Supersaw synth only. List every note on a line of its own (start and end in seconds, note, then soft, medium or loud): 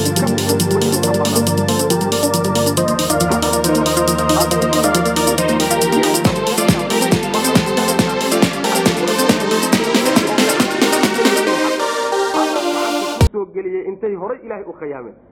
0.00 0.12 F4 medium
0.00 0.12 A4 medium
0.16 0.34 A#3 medium
0.16 0.34 G4 medium
0.38 0.95 G4 medium
0.38 0.95 A#4 medium
1.03 1.30 A#4 medium
1.03 1.30 D5 loud
1.36 1.63 A#4 medium
1.36 1.63 D5 medium
1.69 1.86 A4 medium
1.69 1.86 C5 medium
1.90 2.08 G4 medium
1.90 2.08 A#4 medium
2.12 2.69 A#4 medium
2.12 2.69 D5 medium
2.77 3.04 C5 medium
2.77 3.04 D#5 loud
3.10 3.37 D5 medium
3.10 3.37 F5 medium
3.42 3.60 A#4 medium
3.42 3.60 D5 medium
3.64 3.82 D#4 medium
3.64 3.82 C5 medium
3.86 4.42 C5 medium
3.86 4.42 D#5 medium
4.51 4.78 C5 medium
4.51 4.78 D#5 loud
4.84 5.11 D5 medium
4.84 5.11 F5 medium
5.16 5.34 A#4 medium
5.16 5.34 D5 medium
5.38 5.56 D#4 medium
5.38 5.56 C5 medium
5.60 6.16 G4 medium
5.60 6.16 A#4 medium
6.25 6.52 A4 medium
6.25 6.52 C5 loud
6.58 6.84 F4 medium
6.58 6.84 D5 medium
6.90 7.08 G4 medium
6.90 7.08 A#4 medium
7.12 7.30 F4 medium
7.12 7.30 A4 medium
7.34 7.90 A4 medium
7.34 7.90 C5 medium
7.99 8.26 A4 medium
7.99 8.26 C5 loud
8.31 8.58 F4 medium
8.31 8.58 D5 medium
8.64 8.82 G4 medium
8.64 8.82 A#4 medium
8.86 9.04 F4 medium
8.86 9.04 A4 medium
9.08 9.64 A4 medium
9.08 9.64 C5 medium
9.73 10.00 G4 medium
9.73 10.00 A#4 loud
10.06 10.32 D#4 medium
10.06 10.32 C5 medium
10.38 10.56 C4 medium
10.38 10.56 A4 medium
10.60 10.78 D#4 medium
10.60 10.78 G4 medium
10.82 11.38 G4 medium
10.82 11.38 A#4 medium
11.47 11.74 D#4 medium
11.47 11.74 C5 loud
11.79 12.06 A#4 medium
11.79 12.06 D5 medium
12.12 12.30 G4 medium
12.12 12.30 A#4 medium
12.34 12.52 D#4 medium
12.34 12.52 G4 medium
12.55 13.12 D4 medium
12.55 13.12 F4 medium
13.21 13.27 G4 medium
13.21 13.27 A#4 loud